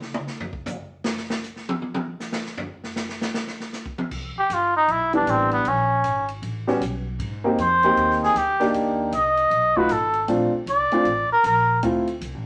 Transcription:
0.02 snare soft
0.14 mid tom loud
0.27 snare medium
0.40 floor tom medium
0.53 kick medium
0.66 floor tom loud
0.66 hi-hat pedal medium
1.04 snare loud
1.17 snare medium
1.30 snare loud
1.43 hi-hat pedal medium
1.56 snare soft
1.69 high tom medium
1.82 high tom medium
1.94 high tom loud
2.20 snare medium
2.20 hi-hat pedal medium
2.32 snare loud
2.45 snare soft
2.58 floor tom loud
2.84 snare medium
2.96 snare medium
2.96 hi-hat pedal medium
3.09 snare medium
3.21 snare loud
3.34 snare medium
3.47 snare medium
3.60 snare soft
3.73 snare medium
3.73 hi-hat pedal medium
3.86 kick medium
3.98 high tom medium
4.11 4.34 C2 medium
4.11 kick medium
4.11 crash medium
4.36 4.55 G4 medium
4.36 muted upright bass stroke soft
4.50 4.87 G1 medium
4.50 4.76 F4 medium
4.50 hi-hat pedal medium
4.50 ride medium
4.76 4.93 D#4 medium
4.88 5.25 B1 medium
4.88 5.14 E4 medium
4.88 ride soft
5.13 5.63 E3 medium
5.13 5.63 G3 medium
5.13 5.64 B3 medium
5.13 5.64 D4 medium
5.13 5.31 D4 medium
5.13 ride soft
5.26 5.64 A1 medium
5.26 5.52 C4 medium
5.26 hi-hat pedal medium
5.26 ride medium
5.51 5.70 B3 medium
5.51 ride soft
5.65 6.02 A#1 medium
5.65 6.30 C#4 medium
5.65 ride medium
6.04 6.41 G#1 medium
6.04 hi-hat pedal medium
6.04 ride medium
6.28 ride soft
6.42 6.80 A1 medium
6.42 ride medium
6.67 6.80 G3 medium
6.67 6.80 B3 medium
6.67 6.80 C#4 medium
6.67 6.81 F#4 medium
6.67 snare soft
6.80 7.18 B1 medium
6.80 hi-hat pedal medium
6.80 ride medium
7.19 7.57 G#2 medium
7.19 ride medium
7.44 7.57 A#3 medium
7.44 7.57 C4 medium
7.44 7.57 D#4 medium
7.44 7.58 G4 medium
7.58 7.95 F2 medium
7.58 8.19 C5 medium
7.58 hi-hat pedal medium
7.58 ride medium
7.83 8.33 A#3 medium
7.83 8.33 C4 medium
7.83 8.33 D#4 medium
7.83 8.34 G4 medium
7.83 ride soft
7.96 8.34 D#2 medium
7.96 ride medium
8.10 snare soft
8.23 8.39 G#4 medium
8.23 snare soft
8.34 8.72 D2 loud
8.34 8.75 G4 medium
8.34 hi-hat pedal medium
8.34 ride medium
8.60 9.10 A#3 medium
8.60 9.10 D4 medium
8.60 9.10 D#4 medium
8.60 9.10 G4 medium
8.60 snare soft
8.60 ride soft
8.73 9.11 D#2 medium
8.73 ride medium
9.11 9.49 C2 medium
9.11 9.79 D#5 medium
9.11 hi-hat pedal medium
9.11 ride medium
9.37 ride soft
9.51 9.88 B1 medium
9.51 ride soft
9.75 9.89 A3 medium
9.75 9.89 D#4 medium
9.75 9.89 F4 medium
9.75 9.89 F#4 medium
9.75 9.93 B4 medium
9.75 kick medium
9.89 10.27 G#1 medium
9.89 10.29 A4 medium
9.89 hi-hat pedal medium
9.89 ride medium
10.13 ride soft
10.28 10.51 A#1 medium
10.28 10.50 A3 medium
10.28 10.50 C4 medium
10.28 10.51 D4 medium
10.28 10.51 F4 medium
10.28 ride medium
10.53 muted upright bass stroke soft
10.66 10.89 C2 medium
10.66 11.27 D5 medium
10.66 hi-hat pedal medium
10.66 ride medium
10.91 11.04 A3 medium
10.91 11.05 C4 medium
10.91 11.05 D4 medium
10.91 11.05 F4 medium
10.91 muted upright bass stroke soft
10.91 ride soft
11.05 11.28 A1 medium
11.05 ride medium
11.29 11.44 A#4 medium
11.29 muted upright bass stroke soft
11.44 11.81 A#1 medium
11.44 11.81 A#4 medium
11.44 hi-hat pedal medium
11.44 ride medium
11.83 12.20 D2 medium
11.83 12.05 A3 medium
11.83 12.05 C4 soft
11.83 12.05 E4 medium
11.83 12.06 F4 medium
11.83 ride medium
12.07 ride soft
12.21 12.34 C2 medium
12.21 hi-hat pedal medium
12.21 ride medium
12.34 12.45 A1 medium

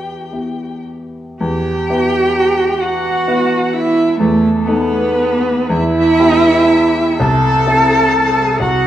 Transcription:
0.00 1.41 E2 soft
0.00 0.29 B3 soft
0.00 0.29 E4 soft
0.00 0.29 G4 soft
0.00 0.88 G4 medium
0.00 0.83 G5 medium
0.32 1.35 B3 soft
0.32 1.36 E4 soft
0.32 1.36 G4 soft
1.40 1.87 E2 medium
1.40 2.83 G4 loud
1.40 2.82 G5 loud
1.90 3.23 B3 medium
1.90 3.23 E4 medium
1.90 3.23 B4 medium
2.80 3.75 F#4 loud
2.80 3.74 F#5 medium
3.28 4.15 B3 soft
3.28 4.15 E4 medium
3.28 4.16 B4 medium
3.73 4.19 E4 loud
3.73 4.18 E5 medium
4.19 4.66 E2 medium
4.19 4.67 A3 medium
4.19 4.69 A4 medium
4.66 5.71 B3 loud
4.66 5.66 B3 medium
4.66 5.67 D#4 medium
4.66 5.67 A4 medium
4.66 5.72 B4 medium
5.69 6.18 E2 medium
5.69 7.19 E4 loud
5.69 7.22 E5 loud
6.19 7.16 B3 medium
6.19 7.16 E4 medium
6.19 7.16 G4 medium
7.20 7.65 C2 medium
7.20 8.62 A4 loud
7.20 8.60 A5 loud
7.66 8.56 C4 medium
7.66 8.57 E4 medium
7.66 8.56 A4 medium
8.60 8.86 C2 medium
8.60 8.86 F#4 loud
8.60 8.86 F#5 loud

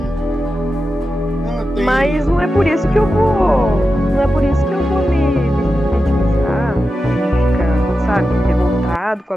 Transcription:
0.00 2.25 E1 medium
0.00 2.25 E3 medium
0.00 2.24 B3 medium
0.00 2.24 D4 medium
0.00 2.25 G#4 medium
0.00 2.24 D5 medium
2.28 2.39 F#1 loud
2.28 4.50 E3 medium
2.28 4.50 A3 medium
2.28 6.72 C#4 medium
2.28 4.50 F#4 medium
2.28 6.72 C#5 medium
2.56 2.67 F#1 loud
2.84 3.07 F#1 medium
3.12 3.35 F#1 loud
3.40 3.63 F#1 loud
3.68 3.79 F#1 loud
3.82 3.93 F#1 medium
3.96 4.19 F#1 loud
4.24 4.47 F#1 medium
4.52 4.63 C#2 medium
4.52 6.74 F3 medium
4.52 8.96 B3 medium
4.52 6.74 G#4 medium
4.80 5.03 C#2 medium
5.08 5.31 C#2 medium
5.36 5.59 C#2 loud
5.64 5.87 G#1 medium
5.92 6.04 C#2 loud
6.06 6.18 C#2 medium
6.20 6.43 G#1 medium
6.48 6.71 C#2 medium
6.76 6.88 B1 loud
6.76 8.96 F#3 medium
6.76 8.96 D4 medium
6.76 8.96 B4 medium
6.76 8.96 D5 medium
7.04 7.16 B1 loud
7.32 7.55 B1 medium
7.60 7.83 B1 loud
7.88 8.11 B1 loud
8.16 8.28 B1 loud
8.30 8.42 B1 medium
8.44 8.67 B1 loud
8.72 8.95 B1 medium

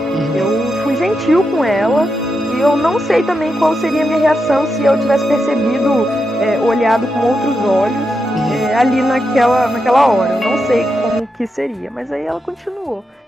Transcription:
0.00 11.20 A2 medium
0.00 11.20 A3 medium
0.00 11.20 C#4 medium
0.00 6.79 E4 medium
0.00 11.20 B4 medium
0.00 1.73 C#5 medium
0.00 11.20 D#6 medium
3.92 5.01 D#5 loud
4.84 11.20 B3 medium
5.00 6.09 C#5 medium
6.07 6.64 E5 loud
6.62 8.24 G#5 loud
7.23 11.20 G#4 medium
8.25 9.36 F#5 loud
9.34 10.46 E5 medium
10.42 11.20 C#5 medium
10.42 11.20 D#5 loud

